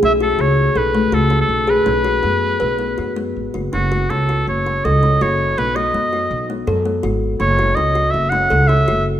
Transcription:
<<
  \new Staff \with { instrumentName = "Oboe" } { \time 5/4 \key fis \dorian \tempo 4 = 163 e''8 a'8 cis''4 b'4 a'8. a'8. b'8~ | b'1 r4 | fis'4 a'4 cis''4 dis''4 cis''4 | b'8 dis''2 r2 r8 |
cis''4 dis''4 e''8 fis''4 e''4 r8 | }
  \new Staff \with { instrumentName = "Kalimba" } { \time 5/4 \key fis \dorian cis'8 fis'8 cis'4 a'8 a8 fis'8 cis'4 gis'8 | cis'8 fis'8 b4 b'8 b8 fis'8 b4 fis'8 | cis'8 fis'8 cis'8 fis'4 cis'8 a'8 cis'8 fis'4 | b8 fis'8 b8 fis'4 b8 a'8 b8 fis'4 |
cis'8 fis'8 cis'8 fis'4 cis'8 a'8 cis'8 fis'4 | }
  \new Staff \with { instrumentName = "Upright bass" } { \clef bass \time 5/4 \key fis \dorian b,,4 cis,4 b,,4 cis,4 b,,4 | b,,4 fis,4 b,,4 fis,4 gis,,8 fis,,8 | fis,,4 cis,4 fis,,4 cis,4 fis,,4 | b,,4 fis,4 b,,4 fis,4 gis,,4 |
fis,,4 cis,4 fis,,4 cis,4 fis,,4 | }
>>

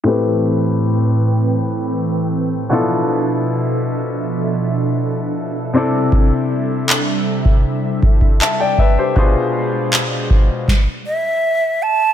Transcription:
<<
  \new Staff \with { instrumentName = "Flute" } { \time 4/4 \key a \minor \tempo 4 = 79 r1 | r1 | r1 | r2 r8 e''4 a''8 | }
  \new Staff \with { instrumentName = "Grand piano" } { \time 4/4 \key a \minor << { r1 | r1 | r2. <e'' a''>16 <d'' g''>16 <b' e''>16 <g' c''>16~ | <g' c''>16 r2. r8. | } \\ { <a, a c' g' b'>2.~ <a, a c' g' b'>8 <b, b d' e' f' a'>8~ | <b, b d' e' f' a'>2.~ <b, b d' e' f' a'>8 <c c' d' e' a'>8~ | <c c' d' e' a'>2.~ <c c' d' e' a'>8 r8 | <b, d' f' gis' b' c''>2 r2 | } >> }
  \new Staff \with { instrumentName = "Analog synth pad" } { \time 4/4 \key a \minor << { <a, e g''>2.~ <a, e g''>8 <b, f e''>8~ | <b, f e''>2.~ <b, f e''>8 <c g e''>8~ | <c g e''>1 | <b, gis f''>2 r2 | } \\ { <c' b'>2.~ <c' b'>8 <d' a'>8~ | <d' a'>1~ | <d' a'>1 | <gis' d''>2 r2 | } >> }
  \new DrumStaff \with { instrumentName = "Drums" } \drummode { \time 4/4 r4 r4 r4 r4 | r4 r4 r4 r4 | bd4 hc8. bd16 r8 bd16 bd16 hc8 bd8 | bd4 hc8 bd8 <bd sn>4 r4 | }
>>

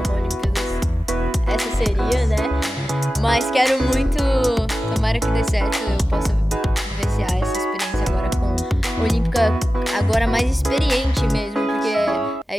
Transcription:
<<
  \new Staff \with { instrumentName = "Synth keys" } { \time 4/4 \key cis \minor \tempo 4 = 116 << { r1 | r1 | r1 | r2 r8 b''8 gis''8 e''8 |
r1 | r2 r8 gis''8 e''4 | } \\ { <b e' fis' b'>8. r16 <b e' fis' b'>8 r8 <b e' fis' b'>8 r16 <b e' fis' b'>8 r8 <b e' fis' b'>16 | r8 <cis' e' gis' b'>8 r8 <cis' e' gis' b'>8 r16 <cis' e' gis' b'>8 r8 <cis' e' gis' b'>8 r16 | <cis' e' a' b'>8 r8 <cis' e' a' b'>8 r8 <cis' e' a' b'>8 r16 <cis' e' a' b'>8 r8 <cis' e' a' b'>16 | r8 <dis' fis' gis' b'>8 r8 <dis' fis' gis' b'>8 r16 <dis' fis' gis' cis''>8 r8 <dis' fis' gis' b'>16 <b e' fis' b'>8~ |
<b e' fis' b'>8. r16 <b e' fis' b'>8 r8 <b e' fis' b'>8 r16 <b e' fis' b'>8 r8 <b e' fis' b'>16 | r8 <cis' e' gis' b'>8 r8 <cis' e' gis' b'>8 r16 <cis' e' gis' b'>8 r8 <cis' e' gis' cis''>8 r16 | } >> }
  \new Staff \with { instrumentName = "Analog synth bass" } { \clef bass \time 4/4 \key cis \minor e,,8. fis,,16 r16 e,,16 e,8 e,,8 r8. fis,,16 fis,,16 gis,,16 | cis,8. cis,16 r16 cis,16 cis8 cis,8 r8. cis,16 fis,,16 e,,16 | a,,8. b,,16 r16 a,,16 a,8 a,,8 r8. b,,16 cis,16 dis,16 | gis,,8. gis,,16 r16 gis,,16 gis,8 gis,,8 r8. gis,,16 e,,16 b,,16 |
e,8. fis,16 r16 e,16 e8 e,8 r8. fis,16 fis,,16 gis,,16 | cis,8. cis,16 r16 cis,16 cis8 r2 | }
  \new DrumStaff \with { instrumentName = "Drums" } \drummode { \time 4/4 <hh bd>8 hh16 bd16 <hc hh>8 <hh bd>8 hh8 <hh bd>8 <hc hh>8 <hh bd>8 | hh8 hh8 <hc hh>8 hh16 hh16 hh8 hh8 <hc hh>8 hh8 | <hh bd>8 hh16 bd16 <hc hh>8 <hh bd>8 hh8 <hh bd>8 <hc hh>8 <hh bd>8 | <hh bd>8 hh16 bd16 <hc hh>8 <hh bd>8 <hh bd>8 hh8 <hc hh>8 <hh bd>8 |
<hh bd>8 hh16 bd16 <hc hh>8 <hh bd>8 hh8 <hh bd>8 <hc hh>8 <hh bd>8 | <hh bd>8 hh16 bd16 <hc hh>8 <hh bd>16 hh16 r4 r4 | }
>>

